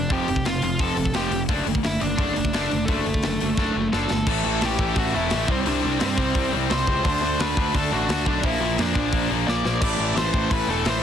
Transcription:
Already playing: lead electric guitar D5
0.10 picked electric bass F1, distorted electric guitar F2 C3 F3, lead electric guitar G4 G5, kick, open hi-hat
0.28 picked electric bass F1, distorted electric guitar F2 C3, open hi-hat
0.36 kick
0.45 picked electric bass F1, distorted electric guitar F2 C3, lead electric guitar F4 F5, snare, open hi-hat
0.62 picked electric bass F1, distorted electric guitar F2 C3, lead electric guitar F4 F5, open hi-hat
0.79 picked electric bass F1, distorted electric guitar F2 C3 F3, lead electric guitar A4 A5, kick, open hi-hat
0.97 picked electric bass F1, distorted electric guitar F2 C3, open hi-hat
1.05 kick
1.14 picked electric bass F1, distorted electric guitar F2 C3 F3, lead electric guitar G4 G5, snare, open hi-hat
1.31 picked electric bass F1, distorted electric guitar F2 C3, open hi-hat
1.49 picked electric bass F#1, distorted electric guitar D3 A3 D4, kick, open hi-hat
1.66 picked electric bass F#1, distorted electric guitar D3 A3, open hi-hat
1.75 kick
1.83 picked electric bass F#1, distorted electric guitar D3 A3, lead electric guitar E4 E5, snare, open hi-hat
2.00 picked electric bass F#1, distorted electric guitar D3 A3, lead electric guitar D4 D5, open hi-hat
2.18 picked electric bass F#1, distorted electric guitar D3 A3 D4, kick, open hi-hat
2.34 picked electric bass F#1, distorted electric guitar D3 A3, lead electric guitar D4 D5, open hi-hat
2.45 kick
2.53 picked electric bass F#1, distorted electric guitar D3 A3 D4, snare, open hi-hat
2.71 picked electric bass F#1, distorted electric guitar D3 A3, open hi-hat
2.85 picked electric bass F#1, distorted electric guitar D3 A3, lead electric guitar A3 A4, kick, open hi-hat
2.90 distorted electric guitar D4
3.06 picked electric bass F#1, distorted electric guitar D3 A3, open hi-hat
3.14 kick
3.23 picked electric bass F#1, distorted electric guitar D3 A3, snare, open hi-hat
3.40 picked electric bass F#1, distorted electric guitar D3 A3, open hi-hat
3.57 picked electric bass F#1, distorted electric guitar D3 A3 D4, kick, snare
3.75 picked electric bass F#1, distorted electric guitar D3 A3
3.93 picked electric bass F#1, distorted electric guitar D3 A3 D4, lead electric guitar A4 A5, snare
4.10 picked electric bass G1, distorted electric guitar D3 A3, snare
4.27 picked electric bass A1, distorted electric guitar A2 E3 A3, lead electric guitar A4 A5, kick, crash
4.44 picked electric bass A1, distorted electric guitar A2 E3 A3
4.61 picked electric bass A1, distorted electric guitar A2 E3 A3, lead electric guitar G4, snare, open hi-hat
4.65 lead electric guitar G5
4.79 picked electric bass A1, distorted electric guitar A2 E3 A3, kick
4.95 picked electric bass A1, distorted electric guitar A2 E3 A3, lead electric guitar F#4 F#5, kick, open hi-hat
5.13 picked electric bass E1, distorted electric guitar A2 E3 A3, lead electric guitar E4 E5
5.30 picked electric bass A1, distorted electric guitar A2 E3 A3, snare, open hi-hat
5.47 picked electric bass C2, distorted electric guitar C3 G3 C4, lead electric guitar C4, kick
5.51 lead electric guitar C5
5.64 picked electric bass C2, distorted electric guitar C3 G3 C4, lead electric guitar D4, open hi-hat
5.68 lead electric guitar D5
5.81 picked electric bass C2, distorted electric guitar C3 G3 C4
5.99 picked electric bass G2, distorted electric guitar C3 G3 C4, lead electric guitar C4 C5, snare, open hi-hat
6.17 picked electric bass C2, distorted electric guitar C3 G3 C4, kick
6.35 picked electric bass C2, distorted electric guitar C3 G3 C4, kick, open hi-hat
6.52 picked electric bass C2, distorted electric guitar C3 G3 C4
6.69 picked electric bass C2, distorted electric guitar C3 G3 C4, lead electric guitar C5 C6, snare, open hi-hat
6.86 picked electric bass C#2, distorted electric guitar C3 G3 C4, kick
7.04 picked electric bass D2, distorted electric guitar D3 A3 D4, lead electric guitar C5 C6, kick, open hi-hat
7.21 picked electric bass D2, distorted electric guitar D3 A3 D4
7.38 picked electric bass D2, distorted electric guitar D3 A3 D4, lead electric guitar B4 B5, snare, open hi-hat
7.56 picked electric bass D2, distorted electric guitar D3 A3 D4, kick
7.74 picked electric bass D2, distorted electric guitar D3 A3 D4, lead electric guitar A4 A5, kick, open hi-hat
7.91 picked electric bass A1, distorted electric guitar D3 A3 D4, lead electric guitar F#4 F#5
8.08 picked electric bass D2, distorted electric guitar D3 A3 D4, snare, open hi-hat
8.25 picked electric bass B1, distorted electric guitar D3 A3 D4, lead electric guitar D4 D5, kick
8.43 picked electric bass A#1, distorted electric guitar A#2 F3 A#3, lead electric guitar E4 E5, kick, open hi-hat
8.60 picked electric bass A#1, distorted electric guitar A#2 F3 A#3
8.77 picked electric bass F2, distorted electric guitar A#2 F3 A#3, lead electric guitar D4 D5, snare, open hi-hat
8.94 picked electric bass A#1, distorted electric guitar A#2 F3 A#3, kick
9.12 picked electric bass A#1, distorted electric guitar A#2 F3 A#3, kick, open hi-hat
9.30 picked electric bass A#1, distorted electric guitar A#2 F3 A#3
9.47 picked electric bass A#1, distorted electric guitar A#2 F3 A#3, lead electric guitar D5 D6, snare
9.64 picked electric bass A#1, distorted electric guitar A#2 F3 A#3, snare
9.81 picked electric bass A1, distorted electric guitar A2 E3 A3, lead electric guitar D5 D6, kick, splash, crash
9.98 picked electric bass A1, distorted electric guitar A2 E3 A3
10.15 picked electric bass A1, distorted electric guitar A2 E3 A3, lead electric guitar C5 C6, snare, open hi-hat
10.34 picked electric bass A1, distorted electric guitar A2 E3 A3, kick
10.51 picked electric bass A1, distorted electric guitar A2 E3 A3, lead electric guitar B4 B5, kick, open hi-hat
10.68 picked electric bass E1, distorted electric guitar A2 E3 A3, lead electric guitar A4 A5
10.85 picked electric bass A1, distorted electric guitar A2 E3 A3, lead electric guitar C5 C6, snare, open hi-hat

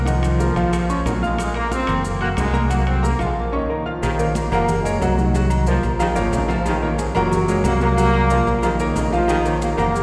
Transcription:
Already playing: fingered electric bass C2, trombone section F3
0.05 grand piano D#3 D#4 F#5, high bongo, high conga, high timbale, maracas
0.23 high conga, high timbale, maracas
0.39 grand piano A#3 A#4 A#5, high bongo, high conga, low timbale, maracas
0.56 fingered electric bass A#1, grand piano F3 F4 F5, high bongo, high timbale, maracas
0.73 high bongo, high conga, high timbale, maracas
0.89 grand piano C#4 C#5 C#6, high bongo, high conga, maracas
1.06 fingered electric bass A#1, trombone section F#3, grand piano A#3 A#4 A#5, high bongo, low bongo, high conga, high timbale, low timbale, maracas
1.22 trombone section G#3, grand piano F4 F5 F6, high bongo, high conga, maracas
1.38 trombone section G#3, high bongo, high conga, high timbale, maracas
1.54 grand piano A#3 A#4 A#5, trombone section A#3, high conga, high timbale
1.71 trombone section C4, grand piano F4 F5 F6, high bongo, high conga, low timbale, maracas
1.87 fingered electric bass F#1, grand piano A#3 A#4 A#5, high bongo, high conga, low conga, high timbale, maracas
2.04 trombone section A#3, high bongo, high conga, low conga, maracas
2.21 trombone section A#3, grand piano F#4 F#5 F#6, high bongo, high conga, high timbale
2.37 fingered electric bass C2, trombone section G#3, high bongo, low bongo, high conga, high timbale, low timbale, maracas
2.53 grand piano A#3 A#4 A#5, high bongo, high conga, maracas
2.70 grand piano F#3 F#4 F#5, trombone section A#3, high bongo, high timbale, maracas
2.87 trombone section C4, high conga, high timbale
3.02 grand piano A#3 A#4 A#5, trombone section A#3, high bongo, high conga, low timbale, maracas
3.19 fingered electric bass A#1, grand piano F3 F4 F5, trombone section G#3, high bongo, high timbale, maracas
3.38 trombone section A#3
3.52 trombone section D#3 D#4, grand piano C#4 C#5 C#6
3.69 grand piano A#3 A#4 A#5
3.86 trombone section F3 F4, grand piano F4 F5 F6
4.02 fingered electric bass A#1, trombone section D#3, cowbell, high conga, low agogo, maracas
4.19 grand piano A#3 A#4 C#5, high conga, maracas
4.34 trombone section A#2 A#3, cowbell, high conga, low timbale, low agogo, maracas
4.51 fingered electric bass F#1, trombone section A#2 F3 A#3, grand piano A#3 A#4 F#5, cowbell, high conga, low conga, low agogo, maracas
4.68 cowbell, high conga, low conga, maracas
4.83 trombone section G#2 G#3, grand piano A#3 A#4 C#5, high conga, maracas
4.99 fingered electric bass C2, trombone section F#2 F#3, grand piano F#3 F#4 F#5, cowbell, high conga, low timbale, low agogo, maracas
5.17 trombone section D#3 F#3 D#4, cowbell, high conga, maracas
5.34 grand piano F#3 F#4 F#5, cowbell, high conga, low agogo, maracas
5.50 low agogo, maracas
5.66 trombone section F3, grand piano A#3 A#4 C5, cowbell, high conga, low timbale, maracas
5.83 fingered electric bass A#1, high conga, low agogo, maracas
5.99 trombone section D#3, grand piano F3 F4 F5, cowbell, high conga, low agogo, maracas
6.15 fingered electric bass G#1, trombone section F3 F4, grand piano A#3 A#4 C#5, high conga, maracas
6.33 fingered electric bass A#1, trombone section C#3, cowbell, high conga, low timbale, low agogo, maracas
6.48 grand piano F3 F4 F5, trombone section F3 F4, cowbell, high conga, maracas
6.65 trombone section D#3, cowbell, high conga, low agogo, maracas
6.82 grand piano A#3 A#4 C#5, high conga
6.98 trombone section G#2 G#3, cowbell, high conga, low timbale, low agogo, maracas
7.15 fingered electric bass F#1, trombone section F#2 F3 F#3, grand piano A#3 A#4 F#5, cowbell, high conga, low conga, low agogo, maracas
7.32 cowbell, high conga, low conga, maracas
7.48 trombone section G#3, grand piano A#3 A#4 C#5, high conga, maracas
7.64 fingered electric bass C2, trombone section A#2 A#3, grand piano F#3 F#4 F#5, cowbell, high conga, low timbale, low agogo, maracas
7.80 trombone section F#3 A#3, cowbell, high conga, maracas
7.84 trombone section A#2
7.97 grand piano F#3 F#4 F#5, cowbell, high conga, low agogo, maracas
8.14 low agogo
8.30 trombone section F3, grand piano A#3 A#4 C5, cowbell, high conga, low timbale, maracas
8.46 fingered electric bass A#1, high conga, low agogo, maracas
8.62 trombone section D#3, grand piano F3 F4 F5, cowbell, high conga, low agogo, maracas
8.79 trombone section D#3 D#4, grand piano A#3 A#4 C#5, high conga, maracas
8.95 fingered electric bass A#1, trombone section C#3, cowbell, high conga, low timbale, low agogo, maracas
9.12 grand piano F3 F4 F5, trombone section F3 F4, cowbell, maracas
9.28 trombone section D#3, cowbell, low agogo, maracas
9.45 grand piano A#3 A#4 C#5, high conga, maracas
9.61 trombone section A#2 A#3, cowbell, high conga, low timbale, low agogo, maracas
9.77 fingered electric bass F#1, trombone section A#2 F3 A#3, grand piano A#3 A#4 F#5, cowbell, high conga, low conga, low agogo, maracas
9.94 cowbell, high conga, maracas

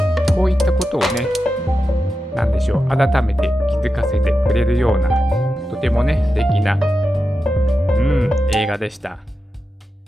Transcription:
Already playing: grand piano D#5
0.06 808-style bass D#2
0.17 grand piano D5, cross-stick
0.28 808-style bass C2, kick, closed hi-hat
0.60 grand piano C5, closed hi-hat
0.81 grand piano D5, closed hi-hat
1.03 grand piano C5, clap, closed hi-hat
1.10 closed hi-hat
1.17 closed hi-hat
1.24 grand piano B4
1.35 closed hi-hat
1.46 grand piano C5
1.67 808-style bass C2, grand piano G5
1.89 grand piano C5
1.99 808-style bass G2
2.32 grand piano D5
2.42 808-style bass C2
2.53 grand piano D#5
2.74 808-style bass C3
2.96 grand piano F5
3.06 808-style bass C2
3.39 grand piano D#5
3.60 grand piano D5
4.03 grand piano C5
4.14 808-style bass C2
4.24 grand piano D5
4.46 808-style bass C2, grand piano C5
4.89 808-style bass B1, grand piano C5
5.10 808-style bass C2, grand piano G5
5.31 808-style bass C3, grand piano C5
5.74 grand piano D5
5.85 808-style bass C2
5.96 grand piano D#5
6.17 808-style bass C2
6.39 grand piano F5
6.49 808-style bass G2
6.81 grand piano D#5
7.03 grand piano D5
7.35 808-style bass D#2
7.46 grand piano C5
7.56 808-style bass C2
7.67 grand piano D5
7.78 808-style bass G2
7.89 808-style bass C2, grand piano C5
8.10 grand piano B4
8.21 808-style bass D#3
8.31 808-style bass C2, grand piano C5
8.53 grand piano G5, closed hi-hat

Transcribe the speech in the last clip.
こういったことをね、なんでしょう、改めて気づかせてくれるような、とてもね、素敵な、うん、映画でした。